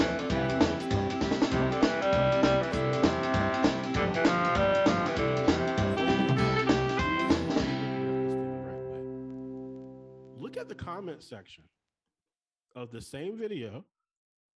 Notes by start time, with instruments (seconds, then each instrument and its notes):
0.00 upright bass D2, tenor saxophone E3, steel-string acoustic guitar F3 C4 F4 A4
0.18 tenor saxophone D3, steel-string acoustic guitar C4 F4 A4, muted upright bass stroke, ride
0.29 upright bass C2, steel-string acoustic guitar C3 G3 C4 E4 G4, tenor saxophone E3, kick, ride
0.48 upright bass E2, steel-string acoustic guitar C4 E4 G4, ride
0.60 upright bass E2, steel-string acoustic guitar C3 G3 C4 E4 G4, snare, ride
0.79 steel-string acoustic guitar C4 E4 G4, ride
0.90 upright bass G2, steel-string acoustic guitar G3 C4 E4 G4, kick, ride
1.10 steel-string acoustic guitar C4 E4 G4, ride
1.21 upright bass G2, steel-string acoustic guitar C3 G3 C4 E4 G4, kick, snare
1.31 snare
1.41 upright bass A#2, steel-string acoustic guitar C4 E4 G4, snare
1.50 upright bass C2, steel-string acoustic guitar C3 G3 C4 E4 G4, tenor saxophone C3, kick, ride
1.71 tenor saxophone D3, steel-string acoustic guitar C4 E4 G4, muted upright bass stroke, ride
1.81 upright bass E2, steel-string acoustic guitar C3 G3 C4 E4 G4, tenor saxophone E3, snare, ride
2.00 upright bass E2, tenor saxophone G3, steel-string acoustic guitar C4 E4 G4, ride
2.10 upright bass C2, steel-string acoustic guitar G3 C4 E4 G4, kick, ride
2.32 steel-string acoustic guitar C4 E4 G4, ride
2.42 upright bass C2, steel-string acoustic guitar C3 G3 C4 E4 G4, tenor saxophone G3, snare, ride
2.61 tenor saxophone E3, steel-string acoustic guitar C4 E4 G4, muted upright bass stroke, ride
2.72 upright bass C2, steel-string acoustic guitar C3 G3 C4 E4 G4, tenor saxophone D3, kick, ride
2.92 upright bass E2, steel-string acoustic guitar C4 E4 G4, ride
3.02 upright bass E2, steel-string acoustic guitar C3 G3 C4 E4 G4, tenor saxophone C3, snare, ride
3.22 steel-string acoustic guitar C4 E4 G4, muted upright bass stroke, ride
3.32 upright bass G2, steel-string acoustic guitar G3 C4 E4 G4, kick, ride
3.52 steel-string acoustic guitar C4 E4 G4, ride
3.62 upright bass G2, steel-string acoustic guitar C3 G3 C4 E4 G4, kick, snare, ride
3.83 upright bass A#2, steel-string acoustic guitar C4 E4 G4, ride
3.94 upright bass G1, steel-string acoustic guitar G2 D3 F3 B3 F4 G4, tenor saxophone D3, kick, ride
4.14 tenor saxophone E3, steel-string acoustic guitar F3 B3 F4 G4, muted upright bass stroke, ride
4.24 upright bass B1, steel-string acoustic guitar G2 D3 F3 B3 F4 G4, tenor saxophone F3, snare, ride
4.44 upright bass B1, steel-string acoustic guitar F3 B3 F4 G4, ride
4.54 upright bass G1, steel-string acoustic guitar F3 B3 F4 G4, tenor saxophone G3, kick, ride
4.74 steel-string acoustic guitar F3 B3 F4 G4, muted upright bass stroke, ride
4.85 upright bass G1, steel-string acoustic guitar G2 D3 F3 B3 F4 G4, tenor saxophone F3, snare, ride
5.04 tenor saxophone E3, steel-string acoustic guitar F3 B3 F4 G4, muted upright bass stroke, snare, ride
5.14 upright bass C2, steel-string acoustic guitar C3 G3 C4 E4 G4, tenor saxophone D3, kick, ride
5.35 upright bass E2, steel-string acoustic guitar C4 E4 G4, ride
5.44 upright bass E2, steel-string acoustic guitar C3 G3 C4 E4 G4, snare, ride
5.48 tenor saxophone C3
5.65 steel-string acoustic guitar C4 E4 G4, ride
5.76 upright bass G2, steel-string acoustic guitar G3 C4 E4 G4, kick, ride
5.96 steel-string acoustic guitar C4 E4 G4, tenor saxophone G4, muted upright bass stroke, ride
6.07 upright bass G2, steel-string acoustic guitar C3 G3 C4 E4 G4, kick, snare
6.19 mid tom
6.27 upright bass A#2, steel-string acoustic guitar C4 E4 G4, floor tom
6.36 upright bass C2, steel-string acoustic guitar C3 G3 C4 E4 G4, tenor saxophone A4, kick, crash
6.56 steel-string acoustic guitar E4 G4, tenor saxophone A4, ride
6.60 steel-string acoustic guitar C4
6.67 upright bass C2, steel-string acoustic guitar C3 G3 C4 E4 G4, tenor saxophone G4, snare, ride
6.88 steel-string acoustic guitar C4 E4 G4, snare, ride
6.97 upright bass F2, steel-string acoustic guitar G3 C4 E4 G4, tenor saxophone C5, kick, ride
7.17 upright bass G2, steel-string acoustic guitar C4 E4 G4, ride
7.27 upright bass E2, steel-string acoustic guitar C3 G3 C4 E4 G4, snare, ride
7.48 steel-string acoustic guitar C4 E4 G4, muted upright bass stroke, snare
7.56 upright bass C2, steel-string acoustic guitar C3 G3, kick, snare, crash
7.61 steel-string acoustic guitar C4 E4 G4